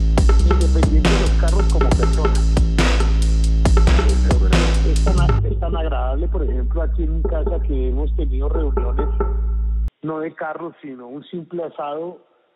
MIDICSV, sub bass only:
0, 0, Header, 1, 2, 480
1, 0, Start_track
1, 0, Key_signature, 0, "minor"
1, 0, Tempo, 434783
1, 195, Time_signature, 4, 2, 24, 8
1, 10910, End_track
2, 0, Start_track
2, 0, Title_t, "Sub bass"
2, 0, Program_c, 0, 38
2, 0, Note_on_c, 0, 33, 101
2, 416, Note_off_c, 0, 33, 0
2, 434, Note_on_c, 0, 36, 100
2, 1376, Note_off_c, 0, 36, 0
2, 1393, Note_on_c, 0, 33, 95
2, 2096, Note_off_c, 0, 33, 0
2, 2114, Note_on_c, 0, 33, 104
2, 2817, Note_off_c, 0, 33, 0
2, 2834, Note_on_c, 0, 33, 99
2, 4256, Note_off_c, 0, 33, 0
2, 4274, Note_on_c, 0, 35, 100
2, 4736, Note_off_c, 0, 35, 0
2, 4995, Note_on_c, 0, 33, 99
2, 5697, Note_off_c, 0, 33, 0
2, 5714, Note_on_c, 0, 33, 104
2, 5936, Note_off_c, 0, 33, 0
2, 5955, Note_on_c, 0, 33, 86
2, 10910, Note_off_c, 0, 33, 0
2, 10910, End_track
0, 0, End_of_file